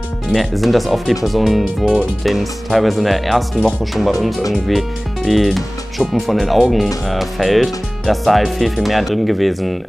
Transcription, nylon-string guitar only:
0.00 0.21 A#3 medium
0.00 0.20 A#4 medium
0.22 0.62 G#3 medium
0.22 0.61 G#4 medium
0.63 0.83 F#3 medium
0.63 0.82 F#4 medium
0.85 1.04 F3 medium
0.85 1.03 F4 medium
1.05 1.24 F#3 medium
1.05 1.24 F#4 medium
1.26 1.45 G#3 medium
1.26 1.45 G#4 medium
1.46 1.76 A#3 medium
1.46 1.75 A#4 loud
1.77 1.87 G#3 medium
1.77 1.87 G#4 medium
1.88 2.07 F#3 medium
1.88 2.06 F#4 medium
2.08 2.27 G#3 medium
2.08 2.27 G#4 medium
2.29 2.68 A#3 medium
2.29 2.67 A#4 medium
2.70 2.89 G#3 medium
2.70 2.89 G#4 medium
2.90 3.09 A#3 medium
2.90 3.09 A#4 medium
3.11 3.50 A#3 medium
3.11 3.49 A#4 medium
3.51 3.91 G#3 medium
3.51 3.90 G#4 medium
3.93 4.12 F#3 medium
3.93 4.12 F#4 medium
4.13 4.33 F3 medium
4.13 4.32 F4 medium
4.34 4.53 F#3 medium
4.34 4.53 F#4 medium
4.55 4.74 G#3 medium
4.55 4.73 G#4 medium
4.75 5.05 A#3 medium
4.75 5.04 A#4 loud
5.06 5.16 G#3 medium
5.06 5.15 G#4 medium
5.16 5.35 F#3 medium
5.16 5.35 F#4 medium
5.37 5.56 G#3 medium
5.37 5.56 G#4 medium
5.58 5.96 A#3 medium
5.58 5.96 A#4 medium
5.98 6.18 G#3 medium
5.98 6.17 G#4 medium
6.19 6.38 A#3 medium
6.19 6.38 A#4 medium
6.39 6.78 A#3 medium
6.39 6.78 A#4 loud
6.80 7.19 G#3 medium
6.80 7.19 G#4 medium
7.21 7.40 F#3 medium
7.21 7.40 F#4 medium
7.42 7.61 F3 medium
7.42 7.61 F4 medium
7.63 7.82 F#3 medium
7.63 7.82 F#4 medium
7.84 8.03 G#3 medium
7.84 8.02 G#4 medium
8.04 8.33 A#3 medium
8.04 8.33 A#4 loud
8.35 8.45 G#3 medium
8.35 8.44 G#4 medium
8.45 8.64 F#3 medium
8.45 8.64 F#4 medium
8.65 8.85 G#3 medium
8.65 8.84 G#4 medium
8.86 9.08 A#3 medium
8.86 9.08 A#4 medium

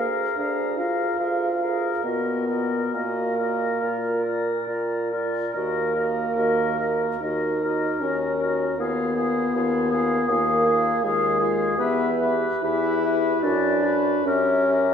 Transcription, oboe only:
0.00 0.38 A#4 soft
0.39 0.78 A#4 soft
0.79 1.18 A#4 soft
1.19 1.49 A#4 soft
1.61 2.03 A#4 soft
2.04 2.47 A#4 soft
2.47 2.92 A#4 soft
2.94 3.36 A#4 soft
3.37 3.80 A#4 soft
3.80 4.23 A#4 soft
4.24 4.66 A#4 soft
4.66 5.10 A#4 soft
5.11 5.52 A#4 soft
5.53 5.93 A#4 soft
5.94 6.35 A#4 soft
6.35 6.77 A#4 soft
6.79 7.21 A#4 soft
7.22 7.62 A#4 soft
7.64 8.01 A#4 soft
8.04 8.41 A#4 soft
8.42 8.79 A#4 soft
8.80 9.15 G#4 soft
9.16 9.53 G#4 soft
9.54 9.91 G#4 soft
9.91 10.27 G#4 soft
10.28 10.64 G#4 soft
10.65 11.01 G#4 soft
11.02 11.38 G#4 soft
11.39 11.77 G#4 soft
11.79 12.08 B4 soft
12.20 12.62 B4 soft
12.64 13.03 B4 soft
13.05 13.42 B4 medium
13.43 13.83 B4 soft
13.85 14.25 B4 soft
14.27 14.69 A#4 soft
14.72 14.94 A#4 soft

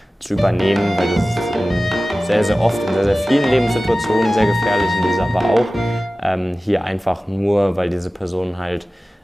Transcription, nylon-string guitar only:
0.59 0.71 A#3 medium
0.59 0.71 D4 medium
0.59 0.71 F4 medium
0.59 0.71 A#4 medium
0.98 1.10 A#3 medium
0.98 1.10 D4 medium
0.98 1.11 F4 medium
0.98 1.11 A#4 medium
1.35 1.47 A#3 medium
1.35 1.48 D4 medium
1.35 1.48 F4 medium
1.35 1.48 A#4 medium
1.53 1.65 A#3 medium
1.53 1.65 D4 soft
1.53 1.66 F4 soft
1.53 1.66 A#4 soft
1.92 2.04 A#3 medium
1.92 2.05 D4 medium
1.92 2.05 F4 soft
1.92 2.05 A#4 medium
2.33 2.45 A#3 medium
2.33 2.45 D4 medium
2.33 2.46 F4 medium
2.33 2.46 A#4 medium
2.72 2.83 A#3 medium
2.72 2.83 D4 medium
2.72 2.83 F4 medium
2.72 2.84 A#4 medium
2.88 2.99 A#3 medium
2.88 3.00 D4 soft
2.88 3.00 F4 soft
2.88 3.00 A#4 soft
3.27 3.39 A#3 medium
3.27 3.39 D#4 medium
3.27 3.40 F#4 medium
3.27 3.40 A#4 medium
3.67 3.79 A#3 medium
3.67 3.79 D#4 medium
3.67 3.80 F#4 medium
3.67 3.80 A#4 medium
4.05 4.17 A#3 medium
4.05 4.17 D#4 medium
4.05 4.17 F#4 medium
4.05 4.18 A#4 medium
4.22 4.34 A#3 soft
4.22 4.34 D#4 soft
4.22 4.34 F#4 soft
4.22 4.35 A#4 medium
4.62 4.74 A#3 medium
4.62 4.74 D4 medium
4.62 4.74 F4 medium
4.62 4.74 A#4 medium
5.02 5.14 A#3 medium
5.02 5.14 D4 medium
5.02 5.15 F4 medium
5.02 5.15 A#4 medium
5.40 5.51 A#3 medium
5.40 5.52 D4 medium
5.40 5.52 F4 medium
5.40 5.52 A#4 medium
5.56 5.68 A#3 medium
5.56 5.69 D4 medium
5.56 5.69 F4 soft
5.56 5.69 A#4 medium
5.74 5.95 A#3 medium
5.74 5.96 D4 medium
5.74 5.95 F4 medium
5.74 5.95 A#4 medium

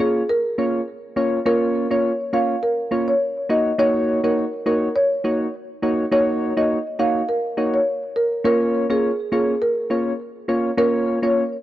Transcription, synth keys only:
0.00 0.23 A#3 medium
0.00 0.23 C#4 medium
0.00 0.23 F4 medium
0.00 0.23 C#5 medium
0.58 0.81 A#3 medium
0.58 0.81 C#4 medium
0.58 0.81 F4 medium
0.58 0.81 C#5 medium
1.16 1.39 A#3 medium
1.16 1.39 C#4 medium
1.16 1.39 F4 medium
1.16 1.39 C#5 medium
1.45 1.87 A#3 medium
1.45 1.87 C#4 medium
1.45 1.87 F4 medium
1.45 1.87 C#5 loud
1.90 2.12 A#3 medium
1.90 2.12 C#4 medium
1.90 2.12 F4 medium
1.90 2.12 C#5 medium
2.33 2.56 A#3 medium
2.33 2.56 C#4 medium
2.33 2.56 F4 medium
2.33 2.56 C#5 medium
2.91 3.14 A#3 medium
2.91 3.14 C#4 medium
2.91 3.14 F4 medium
2.91 3.14 C#5 medium
3.49 3.72 A#3 medium
3.49 3.72 D#4 medium
3.49 3.72 F#4 medium
3.49 3.72 C#5 medium
3.78 4.20 A#3 loud
3.78 4.20 D#4 medium
3.78 4.20 F#4 medium
3.78 4.20 C#5 loud
4.24 4.45 A#3 medium
4.24 4.45 D#4 medium
4.24 4.45 F#4 medium
4.24 4.45 C#5 medium
4.66 4.89 A#3 medium
4.66 4.89 D#4 medium
4.66 4.89 F#4 medium
4.66 4.89 C#5 medium
5.24 5.47 A#3 medium
5.24 5.47 D#4 medium
5.24 5.47 F#4 medium
5.24 5.47 C#5 medium
5.82 6.05 A#3 medium
5.82 6.05 D#4 medium
5.82 6.05 F#4 medium
5.82 6.05 C#5 medium
6.12 6.53 A#3 medium
6.12 6.53 D#4 medium
6.12 6.53 F#4 medium
6.12 6.53 C#5 loud
6.57 6.78 A#3 medium
6.57 6.78 D#4 medium
6.57 6.78 F#4 medium
6.57 6.78 C#5 medium
6.99 7.22 A#3 medium
6.99 7.22 D#4 medium
6.99 7.22 F#4 medium
6.99 7.22 C#5 medium
7.57 7.80 A#3 medium
7.57 7.80 D#4 medium
7.57 7.80 F#4 medium
7.57 7.80 C#5 medium
8.44 8.86 A#3 medium
8.44 8.86 C#4 medium
8.44 8.86 F4 medium
8.44 8.86 C#5 loud
8.90 9.11 A#3 medium
8.90 9.11 C#4 medium
8.90 9.11 F4 medium
8.90 9.11 C#5 medium
9.32 9.55 A#3 medium
9.32 9.55 C#4 medium
9.32 9.55 F4 medium
9.32 9.55 C#5 medium
9.90 10.13 A#3 medium
9.90 10.13 C#4 medium
9.90 10.13 F4 medium
9.90 10.13 C#5 medium
10.48 10.71 A#3 medium
10.48 10.71 C#4 medium
10.48 10.71 F4 medium
10.48 10.71 C#5 medium
10.77 11.19 A#3 medium
10.77 11.19 C#4 medium
10.77 11.19 F4 medium
10.77 11.19 C#5 loud
11.23 11.44 A#3 medium
11.23 11.44 C#4 medium
11.23 11.44 F4 medium
11.23 11.44 C#5 medium

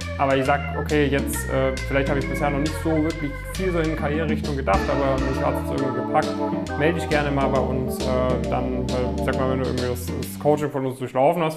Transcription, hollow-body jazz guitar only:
1.19 1.32 A#3 medium
1.19 1.33 D4 medium
1.19 1.33 E4 medium
2.07 2.64 G3 medium
2.07 2.64 C#4 medium
2.07 2.64 E4 medium
4.74 4.87 A#3 medium
4.74 4.88 D4 medium
4.74 4.88 E4 medium
6.52 6.65 F3 medium
6.52 6.65 A3 medium
6.52 6.66 D#4 medium
6.52 6.66 G4 medium
8.29 8.43 E3 medium
8.29 8.44 A#3 medium
8.29 8.44 D4 medium
10.08 10.21 F3 medium
10.08 10.22 A#3 medium
10.08 10.22 D4 medium

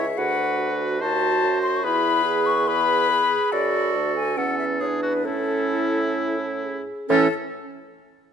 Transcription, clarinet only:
0.17 0.97 F#4 medium
1.01 1.85 F#4 medium
1.84 2.67 G#4 medium
2.67 3.51 G#4 medium
3.52 4.39 F#4 medium
4.37 4.82 C#4 medium
4.81 5.25 D4 medium
5.25 6.83 C#4 medium
7.09 7.27 C#4 loud

